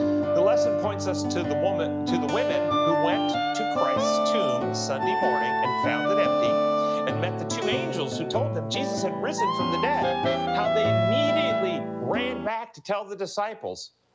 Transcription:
0.00 0.81 G2 medium
0.00 0.22 D3 medium
0.00 0.81 B3 medium
0.00 0.23 D4 medium
0.00 0.62 F4 medium
0.23 1.43 D3 medium
0.23 2.07 D4 medium
0.65 0.82 F4 medium
0.83 2.07 G2 medium
1.24 2.06 B3 medium
1.44 2.69 D3 medium
2.08 3.30 G2 medium
2.08 2.28 B3 medium
2.28 2.70 D4 medium
2.50 3.11 F4 medium
2.71 3.33 D3 medium
2.71 3.75 D4 medium
2.71 2.93 D6 medium
2.91 3.14 A5 medium
3.12 3.31 F4 medium
3.12 3.32 G5 medium
3.34 5.82 D3 medium
3.34 3.53 F5 medium
3.55 3.75 F5 medium
3.75 5.82 C4 medium
3.75 3.95 D5 medium
3.96 5.22 A3 medium
3.96 4.57 D5 medium
4.61 5.85 A2 medium
4.61 5.00 F#4 medium
5.00 5.21 F#4 medium
5.00 5.61 A5 loud
5.22 6.45 A3 medium
5.22 5.62 F#4 medium
5.64 5.82 F#4 medium
5.64 5.87 B5 medium
5.83 8.35 D3 medium
5.83 6.07 F#5 medium
6.06 7.27 D5 medium
6.25 8.32 C4 medium
6.45 8.74 A3 medium
7.09 7.71 A2 medium
7.09 7.50 F#4 medium
7.51 7.62 E4 medium
7.62 8.35 F#4 medium
7.71 8.11 C3 medium
8.12 8.33 B2 medium
8.34 9.60 A2 medium
8.74 11.27 G3 medium
8.97 10.23 E3 medium
9.40 9.86 C6 loud
9.59 10.86 E2 medium
9.59 10.23 C#4 medium
9.85 10.02 A5 medium
10.02 10.64 G4 medium
10.02 10.12 C5 soft
10.02 10.11 F5 soft
10.02 10.23 G#5 medium
10.23 11.50 E3 medium
10.23 10.84 C#4 medium
10.23 10.33 C5 medium
10.23 10.34 E5 medium
10.23 10.45 G5 medium
10.47 10.67 F5 medium
10.65 10.84 G4 medium
10.65 11.88 E5 loud
10.85 12.12 A2 medium
11.28 12.47 G3 medium
11.50 12.47 E3 medium
12.14 12.47 E2 medium
12.14 12.47 C#4 medium

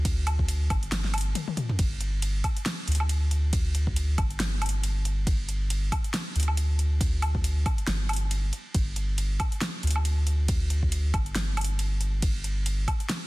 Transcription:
0.00 0.69 D2 loud
0.05 kick loud
0.05 closed hi-hat medium
0.05 ride medium
0.27 closed hi-hat medium
0.27 low woodblock medium
0.39 kick medium
0.48 closed hi-hat medium
0.48 ride medium
0.70 1.34 G1 loud
0.70 kick loud
0.70 closed hi-hat medium
0.70 low woodblock medium
0.83 closed hi-hat soft
0.92 snare loud
0.92 closed hi-hat medium
0.92 ride medium
1.04 snare soft
1.14 closed hi-hat medium
1.14 low woodblock medium
1.18 closed hi-hat medium
1.21 closed hi-hat medium
1.35 closed hi-hat medium
1.35 high tom medium
1.35 ride soft
1.48 high tom medium
1.57 closed hi-hat medium
1.57 mid tom medium
1.69 mid tom medium
1.79 2.43 G1 loud
1.79 kick loud
1.79 closed hi-hat medium
1.79 ride medium
2.01 closed hi-hat medium
2.22 closed hi-hat medium
2.22 ride medium
2.44 kick medium
2.44 closed hi-hat medium
2.44 low woodblock medium
2.57 closed hi-hat soft
2.66 snare loud
2.66 closed hi-hat medium
2.66 ride medium
2.88 4.17 D2 loud
2.88 closed hi-hat medium
2.92 closed hi-hat medium
2.95 closed hi-hat medium
3.00 low woodblock medium
3.09 closed hi-hat medium
3.09 ride soft
3.31 closed hi-hat medium
3.53 kick loud
3.53 closed hi-hat medium
3.53 ride medium
3.75 closed hi-hat medium
3.87 kick medium
3.96 closed hi-hat medium
3.96 ride medium
4.18 5.25 G1 loud
4.18 kick loud
4.18 closed hi-hat medium
4.18 low woodblock soft
4.31 closed hi-hat soft
4.40 snare loud
4.40 closed hi-hat medium
4.40 ride medium
4.62 closed hi-hat medium
4.62 low woodblock medium
4.66 closed hi-hat medium
4.69 closed hi-hat medium
4.83 closed hi-hat medium
4.83 ride soft
5.05 closed hi-hat medium
5.27 5.91 G1 loud
5.27 kick loud
5.27 closed hi-hat medium
5.27 ride medium
5.49 closed hi-hat medium
5.70 closed hi-hat medium
5.70 ride soft
5.92 kick medium
5.92 closed hi-hat medium
5.92 low woodblock medium
6.04 closed hi-hat soft
6.14 snare loud
6.14 closed hi-hat medium
6.14 ride medium
6.36 7.64 D2 loud
6.36 closed hi-hat medium
6.40 closed hi-hat medium
6.43 closed hi-hat medium
6.48 low woodblock soft
6.57 closed hi-hat medium
6.57 ride soft
6.79 closed hi-hat medium
7.01 kick loud
7.01 closed hi-hat medium
7.01 ride medium
7.22 closed hi-hat medium
7.22 low woodblock medium
7.35 kick medium
7.44 closed hi-hat medium
7.44 ride soft
7.66 kick loud
7.66 closed hi-hat medium
7.66 low woodblock medium
7.78 closed hi-hat soft
7.87 8.51 G1 loud
7.87 snare loud
7.87 closed hi-hat medium
7.87 ride medium
8.09 closed hi-hat soft
8.09 low woodblock medium
8.13 closed hi-hat medium
8.16 closed hi-hat medium
8.31 closed hi-hat medium
8.31 ride soft
8.53 closed hi-hat medium
8.74 9.38 G1 loud
8.74 kick loud
8.74 closed hi-hat medium
8.74 ride medium
8.96 closed hi-hat medium
9.18 closed hi-hat medium
9.18 ride soft
9.40 kick medium
9.40 closed hi-hat medium
9.40 low woodblock medium
9.52 closed hi-hat soft
9.61 snare loud
9.61 closed hi-hat medium
9.61 ride medium
9.83 11.12 D2 medium
9.83 closed hi-hat soft
9.87 closed hi-hat medium
9.91 closed hi-hat medium
9.96 low woodblock medium
10.05 closed hi-hat medium
10.05 ride soft
10.27 closed hi-hat medium
10.48 kick loud
10.48 closed hi-hat medium
10.48 ride medium
10.70 closed hi-hat medium
10.83 kick medium
10.92 closed hi-hat medium
10.92 ride soft
11.14 12.21 G1 loud
11.14 kick loud
11.14 closed hi-hat medium
11.14 low woodblock medium
11.26 closed hi-hat soft
11.35 snare loud
11.35 closed hi-hat medium
11.35 ride medium
11.57 closed hi-hat soft
11.57 low woodblock medium
11.61 closed hi-hat medium
11.64 closed hi-hat medium
11.79 closed hi-hat medium
11.79 ride soft
12.01 closed hi-hat medium
12.22 12.86 G1 loud
12.22 kick loud
12.22 closed hi-hat medium
12.22 ride medium
12.44 closed hi-hat medium
12.66 closed hi-hat medium
12.66 ride medium
12.88 kick medium
12.88 closed hi-hat medium
12.88 low woodblock medium
13.00 closed hi-hat soft
13.09 snare loud
13.09 closed hi-hat medium
13.09 ride medium

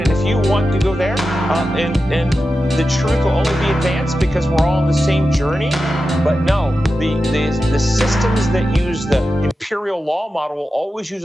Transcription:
0.00 1.17 G3 medium
0.00 0.45 C4 medium
0.00 0.13 E4 medium
0.00 2.30 G4 medium
0.05 1.59 G1 loud
0.05 2.33 G2 medium
0.05 2.28 G3 medium
0.05 2.28 D4 medium
0.05 2.29 F4 medium
0.05 2.31 F5 medium
0.05 4.56 G5 medium
0.05 2.31 D6 medium
0.05 kick loud
0.05 closed hi-hat medium
0.09 2.30 A4 medium
0.09 2.30 C5 medium
0.44 0.82 C4 medium
0.44 closed hi-hat soft
0.81 1.01 C4 medium
0.81 kick loud
0.81 closed hi-hat soft
1.01 1.93 D4 medium
1.17 2.39 F3 medium
1.17 clap loud
1.17 closed hi-hat medium
1.55 2.69 C4 medium
1.55 closed hi-hat soft
1.59 1.92 A1 loud
1.94 2.30 B1 loud
1.94 3.07 D4 medium
1.94 kick medium
1.94 closed hi-hat medium
2.31 3.04 C2 loud
2.31 4.58 C3 medium
2.31 4.54 C3 medium
2.31 4.55 B3 medium
2.31 2.40 D#4 medium
2.31 4.56 B4 medium
2.31 4.57 E5 medium
2.31 6.82 D6 medium
2.31 kick loud
2.31 closed hi-hat medium
2.36 4.57 B4 medium
2.36 4.57 D5 medium
2.41 4.58 E4 medium
2.69 3.82 B3 medium
2.69 closed hi-hat soft
3.07 4.18 C2 loud
3.07 4.20 D4 medium
3.07 closed hi-hat soft
3.44 5.37 E3 medium
3.44 clap loud
3.44 closed hi-hat medium
3.81 4.66 B3 medium
3.81 closed hi-hat medium
4.20 4.56 C#2 loud
4.20 4.99 D4 medium
4.20 kick medium
4.20 closed hi-hat medium
4.57 6.11 D2 loud
4.57 6.80 D3 medium
4.57 6.85 D3 medium
4.57 9.09 C4 medium
4.57 6.81 D4 medium
4.57 6.81 E4 medium
4.57 6.84 E5 medium
4.57 9.08 E6 medium
4.57 kick loud
4.57 closed hi-hat medium
4.61 6.82 C5 medium
4.61 6.83 E5 medium
4.96 6.09 C4 medium
4.96 closed hi-hat medium
5.34 5.53 D4 medium
5.34 kick medium
5.34 closed hi-hat soft
5.53 6.45 E4 medium
5.71 6.93 F3 medium
5.71 clap loud
5.71 closed hi-hat medium
6.09 6.45 E2 loud
6.09 7.22 C4 medium
6.09 closed hi-hat medium
6.46 6.83 G#1 loud
6.46 7.60 E4 medium
6.46 kick medium
6.46 closed hi-hat medium
6.85 7.57 A1 loud
6.85 9.11 A2 medium
6.85 9.07 A3 medium
6.85 9.08 E4 medium
6.85 9.09 G4 medium
6.85 9.51 G5 medium
6.85 9.09 A5 medium
6.85 kick loud
6.85 closed hi-hat medium
6.89 9.10 B4 medium
6.89 9.10 C5 medium
7.23 8.36 C4 medium
7.23 closed hi-hat soft
7.60 8.77 A1 loud
7.60 8.72 E4 medium
7.60 closed hi-hat soft
7.98 9.51 G3 medium
7.98 clap loud
7.98 closed hi-hat medium
8.36 9.49 C4 medium
8.36 closed hi-hat soft
8.73 9.09 F#1 loud
8.73 9.19 E4 medium
8.73 kick medium
8.73 closed hi-hat medium
9.12 9.51 G1 loud
9.12 9.51 G2 medium
9.12 9.51 G3 medium
9.12 9.51 D4 medium
9.12 9.51 F4 medium
9.12 9.51 A4 medium
9.12 9.51 D5 medium
9.12 9.51 F5 medium
9.12 9.51 D6 medium
9.12 kick loud
9.12 closed hi-hat medium
9.18 9.51 C5 medium

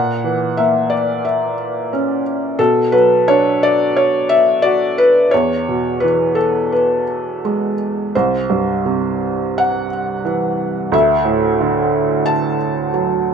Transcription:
0.00 2.55 A#2 medium
0.00 0.59 F#5 medium
0.24 1.54 E3 soft
0.57 1.89 A#3 soft
0.57 0.92 E5 medium
0.90 1.25 D5 medium
1.25 2.21 E5 medium
1.93 2.57 C#4 soft
2.59 5.28 B2 medium
2.59 2.93 A4 medium
2.92 4.25 F#3 soft
2.92 3.28 B4 medium
3.28 4.60 D4 medium
3.28 3.63 C#5 medium
3.63 3.94 D5 medium
3.97 4.31 C#5 medium
4.29 4.64 E5 loud
4.62 5.30 F#4 medium
4.62 4.98 D5 medium
4.98 5.30 B4 medium
5.31 8.11 E2 medium
5.31 6.04 C#5 medium
5.69 7.04 B2 soft
6.00 7.39 E3 soft
6.00 6.37 B4 medium
6.35 6.72 A4 medium
6.72 7.75 B4 medium
7.45 8.13 G#3 soft
8.15 10.90 C2 medium
8.15 9.60 C5 medium
8.50 9.86 G2 soft
8.86 10.21 C3 soft
9.58 9.89 F#5 medium
10.25 10.91 E3 soft
10.92 13.34 D2 medium
10.92 12.32 E5 medium
11.25 12.56 A2 soft
11.61 12.90 D3 medium
12.26 12.57 A5 medium
12.94 13.34 F#3 medium

